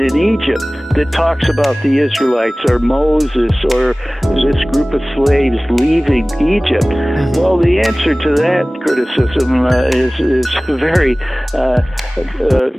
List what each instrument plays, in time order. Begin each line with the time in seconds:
Already playing: 808-style bass C#2, synth keys G#3 B3 C#4 E4 G#4, synth bell E6
0.08 synth keys G#3 B3 C#4 E4 B4, closed hi-hat
0.56 synth bell F6
0.60 synth bell F#6, closed hi-hat
0.91 808-style bass C#2, kick
1.13 closed hi-hat
1.42 808-style bass G#2, synth bell G#6, kick
1.64 finger snap, closed hi-hat
2.15 synth bell E6, closed hi-hat
2.67 808-style bass E1, kick, closed hi-hat
3.20 closed hi-hat
3.49 808-style bass E1, kick
3.70 finger snap, closed hi-hat
4.22 808-style bass E1, synth keys F#3 B3 D4 E4 G#4 E5, kick, closed hi-hat
4.53 kick
4.74 synth keys E5, closed hi-hat
5.26 808-style bass B1, synth keys F#5, kick, closed hi-hat
5.78 synth keys F#5, finger snap, closed hi-hat
6.08 808-style bass E1, synth keys D4 B4, kick
6.29 synth keys E4 C#5 G#5, closed hi-hat
6.60 808-style bass E2, synth keys F#4 D5
6.81 808-style bass C#2, synth keys G#3 B3 C#4 E4 G#4, kick, closed hi-hat
7.34 closed hi-hat
7.63 808-style bass C#2, kick
7.84 synth bell E6, finger snap, closed hi-hat
8.36 808-style bass C#3, synth keys G#3 B3 C#4 D#4 B4, closed hi-hat
8.45 synth keys E4
8.87 synth bell F#6, closed hi-hat
9.18 808-style bass C#2, kick
9.40 closed hi-hat
9.70 808-style bass C#2, synth bell G#6, kick
9.92 finger snap, closed hi-hat
10.43 synth bell F#6, closed hi-hat
10.95 808-style bass E1, kick, closed hi-hat
11.48 closed hi-hat
11.77 808-style bass E1, kick
11.98 finger snap, closed hi-hat
12.49 808-style bass E1, synth keys F#3 B3 D4 E4 G#4, kick, closed hi-hat